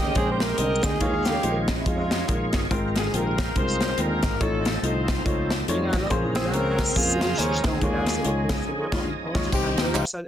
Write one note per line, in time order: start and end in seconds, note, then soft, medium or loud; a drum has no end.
0.00 0.98 G#3 medium
0.00 0.98 C4 medium
0.00 0.15 G4 medium
0.00 0.17 G4 medium
0.00 0.55 G#4 medium
0.00 0.98 A#4 medium
0.00 0.16 D#5 medium
0.00 0.97 G5 medium
0.15 0.52 A#1 medium
0.15 0.46 G#3 medium
0.15 0.47 C4 medium
0.15 0.97 D#4 medium
0.15 0.47 G4 medium
0.15 0.57 G4 medium
0.15 0.31 G#4 loud
0.15 0.47 C5 medium
0.15 0.58 C5 medium
0.15 kick medium
0.15 closed hi-hat medium
0.32 0.43 C5 medium
0.40 0.86 A#4 loud
0.40 snare loud
0.40 closed hi-hat medium
0.58 0.80 C2 medium
0.58 0.89 G#3 medium
0.58 0.89 C4 medium
0.58 0.98 G4 medium
0.58 0.90 G4 medium
0.58 0.98 G#4 medium
0.58 0.90 C5 medium
0.58 0.98 D#5 medium
0.58 closed hi-hat medium
0.83 0.98 D2 medium
0.83 1.27 G#4 loud
0.83 kick medium
0.83 snare loud
0.83 closed hi-hat medium
1.00 1.37 D#2 medium
1.00 1.64 D#3 medium
1.00 1.31 G#3 medium
1.00 2.68 G#3 medium
1.00 1.32 D#4 medium
1.00 2.68 D#4 medium
1.00 1.32 F4 medium
1.00 2.68 F4 medium
1.00 1.82 A#4 medium
1.00 1.07 C5 medium
1.00 1.32 C#5 loud
1.00 1.83 C#5 medium
1.00 1.69 F5 medium
1.00 kick medium
1.00 closed hi-hat medium
1.06 2.70 C#5 medium
1.25 1.62 G4 medium
1.25 snare loud
1.25 closed hi-hat medium
1.43 1.80 A#1 medium
1.43 1.74 G#3 medium
1.43 1.74 D#4 medium
1.43 1.74 F4 medium
1.43 1.75 C5 medium
1.43 closed hi-hat medium
1.68 kick medium
1.68 snare loud
1.68 closed hi-hat medium
1.80 1.89 E4 medium
1.85 2.22 F2 medium
1.85 2.17 G#3 medium
1.85 2.17 D#4 medium
1.85 2.17 F4 medium
1.85 2.54 F4 medium
1.85 2.17 G#4 medium
1.85 kick loud
1.85 closed hi-hat medium
2.11 snare loud
2.11 closed hi-hat soft
2.28 2.50 A#1 medium
2.28 2.59 G#3 medium
2.28 2.59 D#4 medium
2.28 2.59 F4 medium
2.28 2.59 A#4 medium
2.28 kick medium
2.28 closed hi-hat loud
2.53 2.69 G1 medium
2.53 kick medium
2.53 snare loud
2.53 closed hi-hat medium
2.71 3.07 G#1 medium
2.71 3.35 G#2 medium
2.71 3.02 G#3 medium
2.71 4.38 G#3 medium
2.71 3.02 C4 medium
2.71 4.37 C4 medium
2.71 3.02 F4 medium
2.71 4.38 F4 medium
2.71 3.02 A#4 loud
2.71 4.38 A#4 medium
2.71 kick medium
2.71 closed hi-hat medium
2.96 3.14 G#4 medium
2.96 snare loud
2.96 closed hi-hat medium
3.13 3.50 A#1 medium
3.13 3.44 G#3 medium
3.13 3.44 C4 medium
3.13 3.55 D#4 medium
3.13 3.45 F4 medium
3.13 3.55 F4 medium
3.13 3.45 G4 medium
3.13 3.57 A#4 medium
3.13 closed hi-hat medium
3.38 kick medium
3.38 snare medium
3.38 closed hi-hat medium
3.56 3.92 C2 medium
3.56 3.87 G#3 medium
3.56 3.87 C4 medium
3.56 3.99 D#4 medium
3.56 3.99 F4 medium
3.56 3.87 F4 medium
3.56 3.87 A#4 medium
3.56 3.99 C5 loud
3.56 kick loud
3.56 closed hi-hat medium
3.81 snare medium
3.81 closed hi-hat medium
3.98 4.19 D#2 medium
3.98 4.29 G#3 medium
3.98 4.29 C4 medium
3.98 4.39 D#4 medium
3.98 4.29 F4 medium
3.98 4.39 F4 medium
3.98 4.29 G#4 medium
3.98 4.42 A#4 medium
3.98 closed hi-hat medium
4.23 4.38 G#1 medium
4.23 kick medium
4.23 snare loud
4.23 closed hi-hat medium
4.40 4.77 A1 medium
4.40 5.04 A2 medium
4.40 6.08 F3 medium
4.40 4.71 A3 medium
4.40 6.08 C4 medium
4.40 5.23 C4 medium
4.40 4.72 D#4 medium
4.40 6.08 D#4 medium
4.40 4.83 D#4 medium
4.40 4.72 F4 medium
4.40 6.08 A4 medium
4.40 4.81 A4 medium
4.40 4.72 C#5 medium
4.40 kick medium
4.40 closed hi-hat medium
4.65 snare loud
4.65 closed hi-hat medium
4.83 5.19 C2 medium
4.83 5.14 A3 medium
4.83 5.14 D#4 medium
4.83 5.65 D#4 medium
4.83 5.14 F4 medium
4.83 5.65 F4 medium
4.83 5.69 C5 medium
4.83 5.15 D#5 medium
4.83 closed hi-hat medium
5.08 kick medium
5.08 snare loud
5.08 closed hi-hat medium
5.25 5.62 C#2 medium
5.25 5.56 A3 medium
5.25 5.56 D#4 medium
5.25 5.57 F4 medium
5.25 5.57 C#5 medium
5.25 kick loud
5.25 closed hi-hat medium
5.51 5.67 A5 medium
5.51 snare loud
5.51 closed hi-hat medium
5.68 5.90 F2 medium
5.68 5.99 A3 medium
5.68 5.99 D#4 medium
5.68 6.00 F4 medium
5.68 6.00 C#5 medium
5.68 5.92 F5 medium
5.68 closed hi-hat medium
5.93 6.08 A1 medium
5.93 6.10 D#5 medium
5.93 kick medium
5.93 snare loud
5.93 closed hi-hat medium
6.10 6.53 A#1 loud
6.10 6.74 A#2 medium
6.10 7.78 C#3 medium
6.10 7.78 G#3 medium
6.10 6.42 A#3 loud
6.10 7.78 C4 medium
6.10 6.42 C#4 medium
6.10 6.42 G#4 loud
6.10 7.78 A#4 medium
6.10 6.42 C5 loud
6.10 kick medium
6.10 closed hi-hat medium
6.35 6.99 C4 loud
6.35 6.52 G#4 medium
6.35 snare loud
6.35 closed hi-hat medium
6.53 6.90 C#2 medium
6.53 6.84 A#3 medium
6.53 7.35 C4 medium
6.53 6.85 C#4 medium
6.53 6.95 F4 medium
6.53 6.85 G#4 medium
6.53 6.96 A#4 medium
6.53 6.85 C#5 medium
6.53 closed hi-hat medium
6.79 kick medium
6.79 snare loud
6.79 closed hi-hat medium
6.96 7.32 F2 medium
6.96 7.28 A#3 medium
6.96 7.28 C#4 medium
6.96 7.62 F4 medium
6.96 7.40 F4 loud
6.96 7.62 G#4 medium
6.96 7.28 G#4 medium
6.96 7.28 A#4 medium
6.96 7.39 C5 loud
6.96 kick medium
6.96 closed hi-hat medium
7.21 snare loud
7.21 closed hi-hat medium
7.38 7.60 D#2 medium
7.38 7.70 A#3 medium
7.38 7.65 C#4 medium
7.38 7.70 C#4 medium
7.38 7.71 G#4 medium
7.38 7.64 A#4 medium
7.38 7.71 C5 medium
7.38 closed hi-hat medium
7.63 7.79 D2 medium
7.63 7.83 C4 medium
7.63 9.05 C#4 medium
7.63 9.05 F4 medium
7.63 9.09 G#4 medium
7.63 kick medium
7.63 snare loud
7.63 closed hi-hat medium
7.81 8.18 D#2 medium
7.81 8.46 D#3 medium
7.81 9.49 F3 medium
7.81 8.13 G#3 medium
7.81 8.50 A#3 medium
7.81 9.49 C#4 medium
7.81 9.49 D#4 medium
7.81 8.13 D#4 medium
7.81 8.13 F4 medium
7.81 7.88 G4 medium
7.81 8.14 C#5 medium
7.81 kick loud
7.81 closed hi-hat medium
7.87 9.52 G#4 medium
8.06 snare loud
8.06 closed hi-hat medium
8.24 8.61 C#2 medium
8.24 8.55 G#3 medium
8.24 8.55 D#4 medium
8.24 8.56 F4 medium
8.24 8.56 C#5 medium
8.24 closed hi-hat medium
8.49 kick medium
8.49 snare loud
8.49 closed hi-hat medium
8.92 9.04 D#2 loud
8.92 9.04 G#3 medium
8.92 9.04 D#4 medium
8.92 9.04 F4 medium
8.92 9.04 C#5 medium
8.92 9.00 G#5 medium
8.92 kick medium
8.92 snare medium
8.92 crash medium
9.02 9.09 F5 medium
9.10 9.49 D#5 medium
9.34 9.47 D#2 medium
9.34 9.46 G#3 medium
9.34 9.46 D#4 medium
9.34 9.47 F4 medium
9.34 9.47 C#5 loud
9.34 kick loud
9.34 snare medium
9.34 crash medium
9.52 9.74 C2 loud
9.52 10.05 C3 medium
9.52 10.05 C4 medium
9.52 9.83 D#4 medium
9.52 9.77 D#4 medium
9.52 10.05 D#4 medium
9.52 9.59 F#4 medium
9.52 9.83 G4 medium
9.52 9.76 G4 medium
9.52 9.83 C5 medium
9.52 kick medium
9.52 crash medium
9.52 tambourine medium
9.58 10.05 G4 medium
9.77 9.92 D#2 medium
9.77 10.05 D#4 medium
9.77 10.05 G4 medium
9.77 10.05 A#4 medium
9.77 snare loud
9.77 ride medium
9.77 tambourine medium
9.94 10.05 C#2 medium
9.94 10.05 D#4 medium
9.94 10.05 G4 medium
9.94 10.05 C5 medium
9.94 clap medium
9.94 ride medium
9.94 tambourine loud